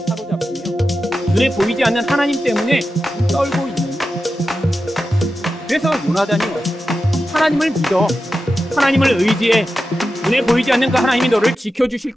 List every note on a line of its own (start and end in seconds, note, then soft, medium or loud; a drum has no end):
0.00 11.55 F4 medium
0.00 11.55 C5 medium
0.00 11.55 F5 medium
0.07 0.12 F3 loud
0.07 closed hi-hat soft
0.07 shaker medium
0.16 closed hi-hat medium
0.16 shaker soft
0.31 0.34 F3 loud
0.41 0.46 D#3 medium
0.41 closed hi-hat medium
0.41 low bongo medium
0.41 shaker medium
0.55 closed hi-hat soft
0.55 shaker soft
0.65 0.68 G#3 medium
0.65 closed hi-hat medium
0.65 shaker soft
0.79 closed hi-hat soft
0.79 mid tom medium
0.79 low bongo medium
0.89 0.94 F3 medium
0.89 closed hi-hat medium
0.89 shaker medium
1.03 1.06 G#3 medium
1.03 closed hi-hat soft
1.03 low bongo soft
1.03 shaker soft
1.12 clap soft
1.12 closed hi-hat medium
1.12 shaker soft
1.27 1.30 F3 loud
1.27 snare soft
1.27 mid tom medium
1.37 1.45 G#3 medium
1.37 1.45 C4 medium
1.37 1.45 F4 loud
1.37 closed hi-hat medium
1.37 low bongo medium
1.37 shaker medium
1.51 shaker soft
1.61 1.68 F3 medium
1.61 snare loud
1.61 clap soft
1.61 closed hi-hat medium
1.61 shaker soft
1.85 1.92 F3 loud
1.85 closed hi-hat medium
1.85 shaker medium
2.00 shaker soft
2.09 2.14 F3 loud
2.09 clap medium
2.09 closed hi-hat medium
2.09 shaker soft
2.33 closed hi-hat medium
2.33 shaker medium
2.47 2.52 F3 medium
2.47 closed hi-hat soft
2.47 shaker medium
2.56 snare loud
2.56 clap soft
2.56 closed hi-hat medium
2.56 shaker soft
2.71 2.76 F3 loud
2.71 snare soft
2.71 low bongo medium
2.81 closed hi-hat medium
2.81 shaker medium
2.95 2.98 F3 loud
2.95 shaker medium
3.04 clap medium
3.04 closed hi-hat medium
3.04 shaker soft
3.19 mid tom medium
3.29 3.36 F3 medium
3.29 3.37 G#3 medium
3.29 3.37 C4 medium
3.29 3.37 F4 loud
3.29 closed hi-hat medium
3.29 shaker medium
3.44 snare medium
3.44 shaker medium
3.53 3.60 F3 loud
3.53 snare loud
3.53 clap medium
3.53 closed hi-hat medium
3.53 shaker soft
3.77 3.82 F3 loud
3.77 closed hi-hat medium
3.77 shaker medium
3.92 shaker soft
4.01 clap medium
4.01 closed hi-hat medium
4.01 shaker soft
4.15 4.20 F3 medium
4.24 closed hi-hat medium
4.24 low bongo medium
4.24 shaker loud
4.39 4.44 F3 loud
4.39 shaker medium
4.48 snare loud
4.48 clap medium
4.48 closed hi-hat medium
4.48 shaker soft
4.63 4.66 F3 loud
4.63 mid tom medium
4.63 low bongo medium
4.73 closed hi-hat medium
4.73 shaker medium
4.87 closed hi-hat soft
4.87 low bongo medium
4.87 shaker medium
4.97 5.04 F3 medium
4.97 clap medium
4.97 closed hi-hat medium
4.97 shaker soft
5.11 snare soft
5.11 mid tom medium
5.21 5.28 F3 loud
5.21 5.29 G#3 medium
5.21 5.29 C4 medium
5.21 5.29 F4 loud
5.21 closed hi-hat medium
5.21 low bongo medium
5.21 shaker medium
5.36 shaker medium
5.45 5.50 F3 loud
5.45 snare loud
5.45 clap medium
5.45 closed hi-hat medium
5.45 shaker soft
5.69 closed hi-hat medium
5.69 shaker medium
5.83 5.88 F3 medium
5.83 shaker medium
5.93 clap medium
5.93 closed hi-hat medium
5.93 shaker soft
6.07 6.12 F3 loud
6.16 closed hi-hat medium
6.16 closed hi-hat loud
6.16 shaker loud
6.31 6.34 F3 loud
6.31 closed hi-hat soft
6.31 shaker medium
6.41 snare loud
6.41 clap medium
6.41 closed hi-hat medium
6.41 shaker soft
6.55 snare soft
6.55 low bongo medium
6.65 6.72 F3 medium
6.65 closed hi-hat loud
6.65 closed hi-hat medium
6.65 shaker loud
6.79 shaker medium
6.89 6.96 F3 loud
6.89 clap medium
6.89 closed hi-hat medium
6.89 shaker soft
7.03 mid tom medium
7.13 7.18 F3 loud
7.13 7.21 G#3 medium
7.13 7.21 C4 medium
7.13 7.21 F4 loud
7.13 closed hi-hat medium
7.13 shaker medium
7.27 snare medium
7.27 shaker medium
7.37 snare loud
7.37 clap medium
7.37 closed hi-hat medium
7.37 shaker soft
7.51 7.56 F3 medium
7.61 closed hi-hat medium
7.61 closed hi-hat loud
7.61 shaker medium
7.75 7.80 F3 loud
7.75 shaker soft
7.85 clap medium
7.85 closed hi-hat medium
7.85 shaker soft
7.99 8.02 F3 loud
8.09 8.16 C3 medium
8.09 closed hi-hat medium
8.09 low bongo medium
8.09 shaker loud
8.23 shaker medium
8.33 8.38 F3 medium
8.33 snare loud
8.33 clap medium
8.33 closed hi-hat medium
8.33 shaker soft
8.47 8.49 C3 loud
8.47 mid tom medium
8.47 low bongo medium
8.56 8.60 F3 medium
8.56 closed hi-hat medium
8.56 shaker medium
8.71 closed hi-hat soft
8.71 low bongo medium
8.71 shaker medium
8.81 clap medium
8.81 closed hi-hat medium
8.81 shaker soft
8.95 8.98 F3 medium
8.95 snare soft
8.95 mid tom medium
9.05 9.13 G#3 medium
9.05 9.13 C4 medium
9.05 9.13 F4 medium
9.05 clap medium
9.05 closed hi-hat medium
9.05 low bongo medium
9.05 shaker medium
9.19 closed hi-hat soft
9.19 shaker medium
9.28 9.34 F3 medium
9.28 snare loud
9.28 clap medium
9.28 closed hi-hat medium
9.28 shaker soft
9.43 closed hi-hat soft
9.52 9.60 F3 medium
9.52 clap medium
9.52 closed hi-hat medium
9.52 shaker medium
9.67 closed hi-hat soft
9.67 shaker soft
9.77 clap medium
9.77 closed hi-hat medium
9.77 closed hi-hat soft
9.77 shaker soft
9.91 9.94 F3 medium
10.00 10.09 G#3 medium
10.00 10.09 C4 medium
10.00 10.09 F4 medium
10.00 clap medium
10.00 closed hi-hat medium
10.00 shaker medium
10.15 closed hi-hat soft
10.15 shaker medium
10.25 10.30 F3 medium
10.25 snare loud
10.25 clap medium
10.25 closed hi-hat soft
10.25 closed hi-hat medium
10.25 shaker soft
10.39 snare soft
10.39 low bongo medium
10.49 10.56 F3 medium
10.49 clap medium
10.49 closed hi-hat medium
10.49 shaker medium
10.63 closed hi-hat soft
10.63 shaker medium
10.73 clap medium
10.73 closed hi-hat medium
10.73 shaker soft
10.87 10.90 F3 loud
10.87 mid tom medium
10.97 11.05 G#3 medium
10.97 11.05 C4 medium
10.97 11.05 F4 medium
10.97 clap medium
10.97 closed hi-hat medium
10.97 shaker medium
11.11 snare soft
11.11 closed hi-hat soft
11.11 shaker medium
11.21 11.26 F3 medium
11.21 snare loud
11.21 clap medium
11.21 closed hi-hat medium
11.21 shaker soft
11.35 closed hi-hat soft
11.45 11.52 F3 medium
11.45 clap medium
11.45 closed hi-hat medium
11.45 shaker loud